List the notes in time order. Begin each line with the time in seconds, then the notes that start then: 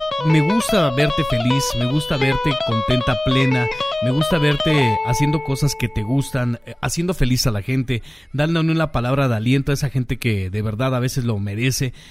Already playing: D#5
0.11 C#5
0.20 B4
0.30 A4
0.50 B4
0.60 C#5
0.69 E5
0.90 C#5
1.00 E5
1.10 C#5
1.30 D#5
1.40 E5
1.50 B4
1.70 C#5
1.81 D#5
1.90 B4
2.11 A4
2.21 G#4
2.32 B4
2.51 D#5
2.60 E5
2.72 C#5
2.91 D#5
3.01 C#5
3.11 D#5
3.31 C#5
3.40 B4
3.51 A4
3.71 B4
3.80 C#5
3.92 D#5
4.10 B4
4.21 D#5
4.31 B4
4.51 C#5
4.60 D#5
4.70 A4
4.74 C#5
4.78 E5 A5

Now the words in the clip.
me gusta verte feliz, me gusta verte contenta, plena, me gusta verte haciendo cosas que te gustan, eh, haciendo feliz a la gente, dándole una palabra de aliento a esa gente que de verdad a veces lo merece.